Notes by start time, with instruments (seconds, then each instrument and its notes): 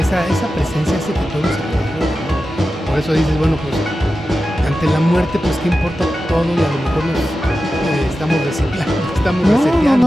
0.01 upright bass B1, steel-string acoustic guitar B2, honky-tonk piano D#5 F#5 B5, clean electric guitar F#5, kick, ride
0.15 clean electric guitar C#5, honky-tonk piano D#5 F#5, snare, ride
0.29 upright bass F#2, steel-string acoustic guitar D#3 A3 B3 F#4, clean electric guitar B4, honky-tonk piano D#5 F#5, snare, ride
0.44 steel-string acoustic guitar B3 F#4, honky-tonk piano D#5 F#5 G#5, ride
0.58 upright bass D#2, steel-string acoustic guitar F#2, honky-tonk piano D#5 F#5 B5, kick, snare, ride
0.72 honky-tonk piano D#5 F#5 C#6, muted upright bass stroke, ride
0.86 upright bass D#2, steel-string acoustic guitar D#3 A3 B3 F#4, honky-tonk piano D#5 F#5 C#6, snare, ride
1.00 steel-string acoustic guitar B3 F#4, honky-tonk piano D#5 F#5 B5, muted upright bass stroke, snare, ride
1.15 upright bass E1, steel-string acoustic guitar E2, honky-tonk piano E5 G#5 B5, kick, ride
1.30 honky-tonk piano E5 G#5 B5, muted upright bass stroke, ride
1.43 upright bass G#1, steel-string acoustic guitar E3 G#3 B3 E4, honky-tonk piano E5 G#5 B5, clean electric guitar F#5, snare, ride
1.58 steel-string acoustic guitar B3 E4, honky-tonk piano E5 G#5 B5, muted upright bass stroke, ride
1.72 upright bass G#1, steel-string acoustic guitar G#2, honky-tonk piano E5 G#5 B5, kick, snare, ride
1.86 honky-tonk piano E5 G#5 B5, ride
2.01 upright bass B1, steel-string acoustic guitar A2, honky-tonk piano E5 G#5 B5, clean electric guitar E5, snare, ride
2.15 honky-tonk piano E5 G#5 B5, clean electric guitar F#5, muted upright bass stroke, snare, ride
2.29 upright bass B1, steel-string acoustic guitar B2, clean electric guitar C#5, honky-tonk piano D#5 F#5 B5, kick, ride
2.44 clean electric guitar B4, honky-tonk piano D#5 F#5 C#6, muted upright bass stroke, ride
2.57 upright bass F#2, steel-string acoustic guitar D#3 A3 B3 F#4, clean electric guitar A4, honky-tonk piano D#5 F#5 B5, snare, ride
2.72 honky-tonk piano D#5 F#5 A5, ride
2.85 upright bass D#2, steel-string acoustic guitar G#2, honky-tonk piano D#5 F#5 G#5, kick, ride
3.00 honky-tonk piano D#5 F#5 B5, muted upright bass stroke, ride
3.15 upright bass B1, steel-string acoustic guitar F#2, honky-tonk piano D#5 F#5 B5, snare, ride
3.28 honky-tonk piano D#5 F#5 G#5 B5, kick, ride
3.43 upright bass E1, steel-string acoustic guitar E2, honky-tonk piano E5 G#5 B5, kick, ride
3.57 honky-tonk piano E5 G#5 C#6, muted upright bass stroke, ride
3.71 upright bass G#1, steel-string acoustic guitar E3 G#3 B3 E4, honky-tonk piano E5 G#5 B5, snare, ride
3.86 steel-string acoustic guitar B3 E4, honky-tonk piano E5 G#5 B5, clean electric guitar F#5, muted upright bass stroke, ride
4.00 upright bass G#1, steel-string acoustic guitar G#2, honky-tonk piano E5 G#5 B5, kick, snare, ride
4.14 honky-tonk piano E5 G#5 B5, muted upright bass stroke, ride
4.29 upright bass A1, steel-string acoustic guitar A2, honky-tonk piano E5 G#5 B5, snare, ride
4.43 honky-tonk piano E5 G#5 B5, clean electric guitar G#5, muted upright bass stroke, ride
4.57 upright bass B1, steel-string acoustic guitar B2, honky-tonk piano D#5 F#5 B5, clean electric guitar F#5, kick, ride
4.71 clean electric guitar C#5, honky-tonk piano F#5, muted upright bass stroke, snare, ride
4.86 upright bass F#2, steel-string acoustic guitar D#3 A3 B3 F#4, clean electric guitar B4, honky-tonk piano F#5, snare, ride
5.00 steel-string acoustic guitar B3 F#4, honky-tonk piano D#5 F#5 G#5, muted upright bass stroke, ride
5.15 upright bass D#2, steel-string acoustic guitar F#2, honky-tonk piano D#5 F#5 B5, kick, snare, ride
5.29 honky-tonk piano D#5 F#5 B5, muted upright bass stroke, ride
5.43 upright bass B1, steel-string acoustic guitar D#3 A3 B3 F#4, honky-tonk piano D#5 F#5 B5, snare, ride
5.58 steel-string acoustic guitar B3 F#4, honky-tonk piano D#5 F#5 B5, muted upright bass stroke, ride
5.71 upright bass B1, steel-string acoustic guitar B2, honky-tonk piano D#5 F#5 A5, clean electric guitar G#5, kick, ride
5.86 honky-tonk piano D#5 F#5 B5, clean electric guitar F#5, muted upright bass stroke, ride
6.00 upright bass D#2, steel-string acoustic guitar D#3 A3 B3 F#4, clean electric guitar C#5, honky-tonk piano F#5 B5, snare, ride
6.14 steel-string acoustic guitar B3 F#4, honky-tonk piano D#5 F#5 B5, clean electric guitar F#5, muted upright bass stroke, ride
6.28 upright bass D#2, steel-string acoustic guitar G#2, clean electric guitar C#5, honky-tonk piano D#5 F#5 B5, kick, ride
6.43 clean electric guitar B4, honky-tonk piano D#5 F#5 B5, muted upright bass stroke, ride
6.57 steel-string acoustic guitar F#2, upright bass F#2, clean electric guitar G#4, honky-tonk piano F#5 B5, snare, ride
6.71 clean electric guitar B4, honky-tonk piano D#5 F#5 B5, ride
6.85 upright bass E1, steel-string acoustic guitar E2, clean electric guitar G#4, honky-tonk piano E5 G#5 B5, kick, ride
7.00 clean electric guitar B4, honky-tonk piano E5 G#5 C#6, muted upright bass stroke, ride
7.15 upright bass B1, steel-string acoustic guitar E3 G#3 B3 E4, honky-tonk piano E5 G#5 B5, snare, ride
7.29 steel-string acoustic guitar B3 E4, honky-tonk piano E5 G#5 B5, ride
7.42 upright bass G#1, steel-string acoustic guitar B2, clean electric guitar E5 G#5, honky-tonk piano E5 G#5 B5, kick, snare
7.53 clean electric guitar E5 G#5, snare
7.58 honky-tonk piano E5 G#5 C#6, muted upright bass stroke
7.63 snare
7.72 upright bass E1, steel-string acoustic guitar E3 G#3 B3 E4, clean electric guitar E5 G#5, honky-tonk piano E5 G#5 B5, snare
7.82 snare
7.86 steel-string acoustic guitar B3 E4, honky-tonk piano E5 G#5 C#6, clean electric guitar G#5, muted upright bass stroke
7.92 snare
8.01 upright bass E1, steel-string acoustic guitar E2, kick, ride
8.16 muted upright bass stroke, snare, ride
8.29 upright bass G#1, steel-string acoustic guitar E3 G#3 B3 E4, clean electric guitar G#5, snare, ride
8.44 upright bass B1, steel-string acoustic guitar B3 E4, clean electric guitar F#5, ride
8.58 upright bass G#1, steel-string acoustic guitar B2, clean electric guitar E5, kick, ride
8.73 clean electric guitar F#5, muted upright bass stroke, snare, ride
8.87 upright bass G#1, steel-string acoustic guitar E3 G#3 B3 E4, clean electric guitar E5, snare, ride
9.01 clean electric guitar C#5, muted upright bass stroke, ride
9.15 upright bass A1, steel-string acoustic guitar A2, clean electric guitar B4, kick, ride
9.29 clean electric guitar C#5, muted upright bass stroke, snare, ride
9.43 upright bass E2, steel-string acoustic guitar E3 A3 C#4 E4, clean electric guitar B4, snare, ride
9.58 steel-string acoustic guitar C#4 E4, clean electric guitar A4, ride
9.72 steel-string acoustic guitar E2, upright bass E2, clean electric guitar E4, kick, snare, ride
9.87 muted upright bass stroke, ride